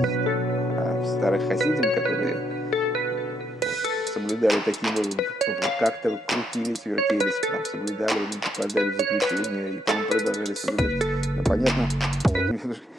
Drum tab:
CC |------------------------------------------------|------------------------------------------------|x-----------------------------------------------|------------------------------------------------|
HH |------------------------------------------------|------------------------------------------------|x-----x-----x-----x-----x-----x-----x-x-x-------|x-----x-----x-----------x-----x--x--x-----------|
CP |------------------------------------------------|------------------------------------------------|------------------------x--------x--------------|------x-----------------x-----------------------|
SD |------------------------------------------------|------------------------------------------------|------------------------------------------------|---------------------------------------------r--|
BD |------------------------------------------------|------------------------------------------------|------------------------------------------------|------------------------------------------------|

CC |------------------------------------------------|------------------------------------------------|------------------------------------------------|
HH |x-----x-----x-----x-----x-----x-----x-x-x-------|x-----x-x-x-x-----------x-----x-x-x-x--x--o-----|x-----x-----x-----x-----x-----x-----x-x-x-------|
CP |------------------------x--------x--------------|------x-----------------x-----------------------|------------------------x--------x--------------|
SD |------------------------------------------------|---------------------------------------------r--|------------------------------------------------|
BD |------------------------------------------------|------------------------------------------------|o-----------------o--------------------o--------|